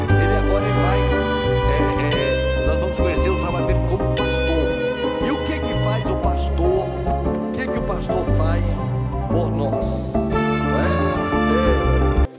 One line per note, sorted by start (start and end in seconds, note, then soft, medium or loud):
0.08 0.53 G1 loud
0.08 0.90 G2 medium
0.08 2.09 B3 medium
0.08 1.07 B3 medium
0.08 2.09 D4 medium
0.08 1.07 D4 medium
0.08 0.31 D4 medium
0.08 0.17 F#4 medium
0.08 0.40 G4 medium
0.08 0.31 G4 medium
0.08 0.31 B4 medium
0.14 2.12 G4 medium
0.42 0.60 D4 medium
0.42 0.59 G4 medium
0.42 0.61 G4 medium
0.42 0.61 B4 medium
0.60 1.11 B1 medium
0.60 0.93 G#4 loud
0.77 1.02 D4 medium
0.77 1.02 G4 medium
0.77 1.02 B4 medium
0.92 1.09 B4 loud
1.10 1.39 D2 medium
1.10 2.10 D4 medium
1.10 1.33 D4 medium
1.10 2.10 G4 medium
1.10 1.33 G4 medium
1.10 1.91 B4 loud
1.10 1.33 D5 medium
1.44 1.60 B1 medium
1.44 1.63 D4 medium
1.44 1.63 G4 medium
1.44 1.62 B4 medium
1.62 1.90 A#1 medium
1.79 2.04 D4 medium
1.79 2.05 G4 medium
1.79 2.05 D5 medium
1.96 2.11 B1 medium
2.13 2.57 C2 loud
2.13 2.94 C3 medium
2.13 6.19 C3 medium
2.13 4.16 G3 medium
2.13 2.46 C4 medium
2.13 4.16 C4 medium
2.13 2.46 D#4 medium
2.13 6.19 D#4 medium
2.13 2.46 G4 soft
2.13 3.63 C5 medium
2.13 2.46 D#5 medium
2.56 2.81 C4 medium
2.56 2.81 D#4 medium
2.56 2.81 G4 soft
2.56 2.81 D#5 medium
2.65 2.93 D2 medium
2.98 3.14 D#2 medium
2.98 3.10 C4 medium
2.98 3.10 D#4 medium
2.98 3.10 G4 medium
2.98 3.10 D#5 medium
3.16 3.45 D2 medium
3.16 3.48 C4 medium
3.16 3.49 D#4 medium
3.16 3.49 G4 medium
3.16 3.49 C5 medium
3.50 3.65 C2 medium
3.58 3.83 C4 medium
3.58 3.83 D#4 medium
3.58 3.83 G4 medium
3.58 3.83 D#5 medium
3.68 3.96 A#1 medium
4.00 4.16 B1 medium
4.00 4.12 C4 medium
4.00 4.12 D#4 medium
4.00 4.12 G4 medium
4.00 4.12 D#5 medium
4.18 4.62 C2 medium
4.18 4.99 C3 medium
4.18 7.22 G#3 medium
4.18 6.21 C4 medium
4.18 4.51 C4 medium
4.18 4.51 D#4 medium
4.18 4.51 G#4 medium
4.18 6.01 B4 medium
4.18 4.51 D#5 medium
4.61 4.86 C4 medium
4.61 4.86 D#4 medium
4.61 4.86 G#4 medium
4.61 4.86 D5 medium
4.69 5.13 D2 medium
5.03 5.15 C4 medium
5.03 5.15 D#4 medium
5.03 5.15 G#4 medium
5.03 5.15 C5 medium
5.21 5.64 D#2 medium
5.21 5.54 C4 medium
5.21 5.54 D#4 medium
5.21 5.54 G#4 medium
5.21 5.54 C5 medium
5.62 5.88 C4 medium
5.62 5.88 D#4 medium
5.62 5.88 G#4 medium
5.62 5.88 D#5 medium
5.72 6.00 B1 medium
6.04 6.21 C2 medium
6.04 6.17 C4 medium
6.04 6.17 D#4 medium
6.04 6.17 G#4 medium
6.04 6.17 D#5 medium
6.22 6.67 C#2 loud
6.22 7.03 C#3 medium
6.22 7.24 F3 medium
6.22 6.55 C#4 medium
6.22 7.24 C#4 medium
6.22 6.55 F4 medium
6.22 7.24 F4 medium
6.22 6.55 G#4 medium
6.22 6.55 F5 medium
6.63 6.89 C#4 medium
6.63 6.89 F4 medium
6.63 6.89 G#4 medium
6.63 6.90 D#5 medium
6.74 7.02 C2 medium
7.06 7.23 C#2 medium
7.06 7.18 C#4 medium
7.06 7.18 F4 medium
7.06 7.18 G#4 medium
7.06 7.19 F5 medium
7.24 7.69 D2 medium
7.24 8.05 D3 medium
7.24 8.27 F#3 medium
7.24 8.27 A3 medium
7.24 7.57 C4 medium
7.24 9.28 C4 medium
7.24 9.28 D4 medium
7.24 7.57 F#4 medium
7.24 7.57 A4 medium
7.24 7.58 D5 medium
7.67 7.92 C4 medium
7.67 7.92 F#4 medium
7.67 7.92 A4 medium
7.67 7.92 D5 medium
7.76 8.04 F1 medium
8.09 8.25 F#1 medium
8.09 8.21 C4 medium
8.09 8.21 F#4 medium
8.09 8.21 A4 medium
8.09 8.21 E5 medium
8.27 8.71 G1 medium
8.27 9.07 G2 medium
8.27 9.28 D3 medium
8.27 10.29 G3 medium
8.27 8.60 C4 medium
8.27 8.59 D4 medium
8.27 8.60 G4 medium
8.27 8.60 D5 medium
8.78 9.07 B1 medium
8.78 9.10 G5 soft
8.78 9.10 C6 medium
9.12 9.27 C2 medium
9.12 9.21 F5 medium
9.12 9.20 B5 medium
9.21 9.46 D5 soft
9.21 9.45 G5 medium
9.28 9.73 A1 medium
9.28 10.09 A2 medium
9.28 10.30 E3 medium
9.28 10.30 A3 medium
9.28 9.62 A3 medium
9.28 10.30 C#4 medium
9.28 9.62 E4 medium
9.28 9.62 G4 medium
9.28 9.62 C#5 medium
9.64 9.80 G5 medium
9.72 9.96 A3 medium
9.72 9.96 E4 medium
9.72 9.96 G4 medium
9.72 9.80 E5 medium
9.81 10.09 C2 medium
9.81 10.13 E5 medium
10.14 10.29 C#2 medium
10.14 10.25 A3 medium
10.14 10.25 E4 medium
10.14 10.25 G4 medium
10.14 10.26 E5 medium
10.30 10.82 D2 loud
10.30 11.11 D3 medium
10.30 12.25 A3 medium
10.30 12.25 D4 medium
10.30 11.29 D4 medium
10.30 10.53 D4 medium
10.30 10.39 E4 medium
10.30 11.15 F4 medium
10.30 10.53 F4 medium
10.30 10.53 A4 medium
10.30 10.63 A4 medium
10.37 12.25 F4 medium
10.64 10.82 D4 medium
10.64 10.82 F4 medium
10.64 10.82 A4 medium
10.82 11.10 E2 loud
10.82 11.15 C#5 loud
10.98 11.23 D4 medium
10.98 11.23 F4 medium
10.98 11.24 G4 medium
11.15 11.30 F2 medium
11.15 12.13 F4 medium
11.15 12.13 A4 medium
11.15 12.13 D5 loud
11.32 11.61 D2 medium
11.32 11.54 D4 medium
11.32 11.54 F4 medium
11.32 11.54 A4 medium
11.65 11.81 C#2 medium
11.65 11.83 D4 medium
11.65 11.83 F4 medium
11.65 11.83 G4 medium
11.84 12.11 C2 medium
12.01 12.25 D4 medium
12.01 12.25 F4 medium
12.01 12.25 G4 medium
12.16 12.25 C#2 loud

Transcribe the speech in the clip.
Ele agora ele vai, é, é, nós vamos conhecer o trabalho dele como pastor. E o que que faz o pastor que, que o pastor faz por nós? Não é? é